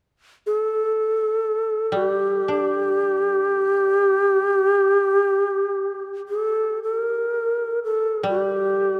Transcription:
0.46 1.98 A4 medium
1.92 5.13 G3 soft
1.96 6.04 G4 medium
2.48 4.61 D4 soft
6.29 6.80 A4 medium
6.83 6.97 A4 medium
6.97 7.79 A#4 medium
7.84 8.25 A4 medium
8.23 9.00 G3 soft
8.29 9.00 G4 medium

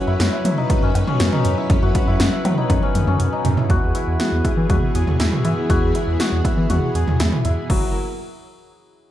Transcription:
0.00 3.66 F#3 medium
0.00 0.82 C#4 medium
0.00 3.66 C#4 medium
0.00 1.82 F#4 medium
0.00 3.66 B4 medium
0.07 0.17 F#2 loud
0.07 0.32 E4 medium
0.20 0.29 F#2 loud
0.20 snare loud
0.20 closed hi-hat medium
0.33 0.64 E4 medium
0.45 0.54 F#3 loud
0.45 closed hi-hat medium
0.45 mid tom loud
0.58 1.32 D#4 medium
0.70 kick loud
0.70 closed hi-hat medium
0.82 0.92 F#2 loud
0.82 1.07 C#4 medium
0.95 1.04 F#2 loud
0.95 closed hi-hat medium
0.95 cowbell medium
1.07 2.82 C#4 medium
1.07 mid tom loud
1.20 1.29 F#2 loud
1.20 snare loud
1.20 closed hi-hat medium
1.32 1.63 D#4 medium
1.32 mid tom loud
1.45 1.54 F#2 loud
1.45 closed hi-hat medium
1.57 2.07 E4 medium
1.70 1.79 F#2 loud
1.70 kick loud
1.70 closed hi-hat medium
1.82 1.92 F#2 loud
1.82 3.70 F#4 medium
1.95 kick loud
1.95 closed hi-hat medium
2.07 2.17 F#2 loud
2.07 2.32 E4 medium
2.20 2.29 F#2 loud
2.20 snare loud
2.20 closed hi-hat medium
2.32 2.63 E4 medium
2.45 2.54 F#3 loud
2.45 closed hi-hat medium
2.45 mid tom loud
2.45 cowbell medium
2.57 3.32 D#4 medium
2.70 2.79 F#2 loud
2.70 kick loud
2.70 closed hi-hat medium
2.70 high tom medium
2.83 3.07 C#4 medium
2.95 3.04 F#2 loud
2.95 closed hi-hat medium
2.95 mid tom medium
3.07 3.17 F#2 loud
3.07 6.94 C#4 medium
3.07 mid tom medium
3.20 3.29 F#2 loud
3.20 closed hi-hat medium
3.32 3.63 D#4 medium
3.45 3.54 F#2 loud
3.45 closed hi-hat medium
3.45 floor tom loud
3.57 3.94 E4 medium
3.57 floor tom loud
3.70 3.79 E2 loud
3.70 7.66 E3 medium
3.70 7.66 B3 medium
3.70 4.19 F#4 medium
3.70 7.66 G#4 medium
3.70 kick loud
3.70 closed hi-hat medium
3.82 3.92 E2 loud
3.95 4.44 E4 medium
3.95 closed hi-hat medium
4.07 4.17 E2 loud
4.20 4.69 F#4 medium
4.20 snare medium
4.20 closed hi-hat medium
4.32 4.42 E2 medium
4.45 5.19 E4 medium
4.45 kick medium
4.45 closed hi-hat medium
4.57 4.67 E3 loud
4.70 4.79 E2 loud
4.70 5.69 F#4 medium
4.70 kick loud
4.70 closed hi-hat medium
4.70 mid tom loud
4.95 5.04 E2 loud
4.95 6.94 G#4 medium
4.95 closed hi-hat medium
5.07 5.17 E2 loud
5.07 mid tom medium
5.20 5.29 E2 loud
5.20 5.44 E4 medium
5.20 snare loud
5.20 closed hi-hat medium
5.32 mid tom loud
5.45 5.54 E3 loud
5.45 5.94 E4 medium
5.45 closed hi-hat medium
5.70 5.79 E2 loud
5.70 5.90 F#4 loud
5.70 kick loud
5.70 closed hi-hat medium
5.82 5.92 E2 loud
5.95 6.15 E4 medium
5.95 closed hi-hat medium
6.07 6.17 E2 medium
6.20 6.40 F#4 medium
6.20 snare loud
6.20 closed hi-hat medium
6.32 6.42 E2 loud
6.45 6.65 E4 medium
6.45 kick medium
6.45 closed hi-hat medium
6.57 6.67 E3 loud
6.70 6.79 E2 loud
6.70 6.90 F#4 medium
6.70 closed hi-hat medium
6.70 mid tom loud
6.95 7.04 E2 loud
6.95 7.15 G#4 medium
6.95 closed hi-hat medium
7.07 7.17 E2 medium
7.07 mid tom loud
7.20 7.29 E2 loud
7.20 7.40 E4 medium
7.20 snare loud
7.20 closed hi-hat medium
7.32 mid tom loud
7.45 7.54 E2 loud
7.45 7.65 E4 medium
7.45 closed hi-hat medium
7.70 7.93 F#1 loud
7.70 7.93 F#3 medium
7.70 7.93 E4 medium
7.70 7.93 A#4 medium
7.70 kick loud
7.70 crash medium

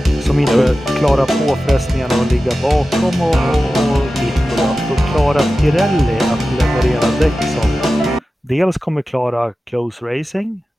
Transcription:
0.05 0.19 D2 medium
0.05 kick loud
0.05 ride medium
0.25 0.39 D2 medium
0.25 kick medium
0.25 ride medium
0.44 0.73 D2 medium
0.44 0.87 A4 medium
0.44 snare loud
0.44 ride medium
0.67 kick medium
0.67 ride medium
0.86 1.01 D2 medium
0.86 1.29 D5 loud
0.86 ride medium
1.08 1.21 D2 medium
1.08 kick medium
1.08 ride medium
1.28 1.41 G2 medium
1.28 1.66 E5 loud
1.28 snare loud
1.28 ride medium
1.48 1.62 F1 medium
1.48 ride medium
1.68 1.82 F1 medium
1.68 2.26 E5 medium
1.68 kick loud
1.68 ride medium
1.89 2.02 F1 medium
1.89 kick medium
1.89 ride medium
2.10 2.23 F1 medium
2.10 snare loud
2.10 ride medium
2.30 2.44 F1 medium
2.30 kick medium
2.30 ride medium
2.50 2.64 F1 medium
2.50 ride medium
2.70 2.84 F1 medium
2.70 kick medium
2.70 ride medium
2.92 3.06 F1 medium
2.92 snare loud
2.92 ride medium
3.12 3.27 F1 medium
3.12 ride medium
3.33 3.46 C2 medium
3.33 4.36 C3 medium
3.33 3.53 C3 medium
3.33 3.53 F3 medium
3.33 3.53 A#3 medium
3.33 4.96 C4 medium
3.33 8.01 F4 medium
3.33 4.96 G4 medium
3.33 4.96 A#4 medium
3.33 6.58 F5 medium
3.33 kick medium
3.33 ride medium
3.54 3.67 C2 medium
3.54 3.73 C3 medium
3.54 3.73 F3 medium
3.54 3.73 G3 medium
3.54 kick medium
3.54 ride medium
3.74 4.00 C2 medium
3.74 3.93 C3 medium
3.74 3.93 F3 medium
3.74 4.14 G3 medium
3.74 4.18 D5 medium
3.74 snare loud
3.74 ride medium
3.94 4.14 C3 medium
3.94 4.14 F3 medium
3.94 4.34 A#3 medium
3.94 kick medium
3.94 ride medium
4.14 4.28 C2 medium
4.14 4.34 C3 medium
4.14 4.34 F3 medium
4.14 4.97 G3 medium
4.14 4.59 F5 medium
4.14 ride medium
4.35 4.49 C2 medium
4.35 4.54 C3 medium
4.35 4.55 F3 medium
4.35 4.97 A#3 medium
4.35 kick medium
4.35 ride medium
4.48 snare soft
4.55 4.69 C2 medium
4.55 4.74 C3 medium
4.55 4.75 F3 medium
4.55 4.98 G4 medium
4.55 snare loud
4.55 ride medium
4.61 4.97 G5 medium
4.76 4.90 A1 medium
4.76 4.95 C3 medium
4.76 4.95 F3 medium
4.76 5.02 F4 medium
4.76 ride medium
4.97 5.10 G1 medium
4.97 5.15 G2 medium
4.97 6.01 G2 medium
4.97 5.15 D3 medium
4.97 5.17 F3 loud
4.97 8.02 D4 medium
4.97 6.60 G4 medium
4.97 6.60 A#4 medium
4.97 kick loud
4.97 ride medium
5.16 5.31 G1 medium
5.16 5.36 G2 medium
5.16 5.36 D3 medium
5.16 6.21 D3 medium
5.16 kick medium
5.16 ride medium
5.37 5.52 G1 medium
5.37 5.56 G2 medium
5.37 5.56 D3 medium
5.37 5.78 F3 medium
5.37 5.81 F5 medium
5.37 snare loud
5.37 ride medium
5.58 5.72 G1 medium
5.58 5.77 G2 medium
5.58 5.77 D3 medium
5.58 6.00 A#3 medium
5.58 kick medium
5.58 ride medium
5.78 5.92 G1 medium
5.78 5.97 G2 medium
5.78 5.97 D3 medium
5.78 6.62 F3 medium
5.78 6.22 G5 medium
5.78 ride medium
5.99 6.12 G1 medium
5.99 6.18 G2 medium
5.99 6.18 D3 medium
5.99 6.62 A#3 medium
5.99 kick medium
5.99 ride medium
6.20 6.33 G1 medium
6.20 6.38 G2 medium
6.20 6.39 D3 medium
6.20 6.62 G4 medium
6.20 6.60 A#5 medium
6.20 snare loud
6.20 ride medium
6.39 6.52 C2 medium
6.39 6.59 G2 medium
6.39 6.59 D3 medium
6.39 6.62 D4 medium
6.39 ride medium
6.60 6.74 D2 medium
6.60 6.80 D3 medium
6.60 7.64 D3 medium
6.60 6.80 F3 medium
6.60 6.81 A3 loud
6.60 8.04 A4 medium
6.60 8.04 F5 medium
6.60 kick loud
6.60 ride medium
6.81 6.94 D2 medium
6.81 7.01 D3 medium
6.81 7.01 F3 medium
6.81 kick medium
6.81 ride medium
6.98 7.28 D2 medium
6.98 7.38 D5 medium
6.98 ride medium
7.02 7.20 D3 medium
7.02 7.40 F3 medium
7.02 7.21 F3 medium
7.02 snare loud
7.21 7.41 D3 medium
7.21 7.41 F3 medium
7.21 7.62 A3 medium
7.21 kick medium
7.21 ride medium
7.38 7.55 D2 medium
7.38 8.04 F3 medium
7.38 7.83 F5 loud
7.38 ride medium
7.43 7.62 D3 medium
7.43 7.62 F3 medium
7.62 7.76 D2 medium
7.62 7.83 D3 medium
7.62 7.83 F3 medium
7.62 8.04 A3 medium
7.62 kick medium
7.62 ride medium
7.80 8.05 D2 medium
7.80 8.04 E4 medium
7.80 8.03 D5 medium
7.80 snare loud
7.80 ride medium
7.86 8.04 D3 medium
7.86 8.04 F3 medium
8.00 8.17 C2 medium
8.00 8.19 C3 medium
8.00 8.19 C4 medium
8.00 8.19 G4 medium
8.00 8.19 A#4 medium
8.00 8.19 E5 loud
8.04 8.19 C3 medium
8.04 8.19 G3 medium
8.04 8.19 A#3 medium
8.04 8.19 E5 medium
8.04 ride medium

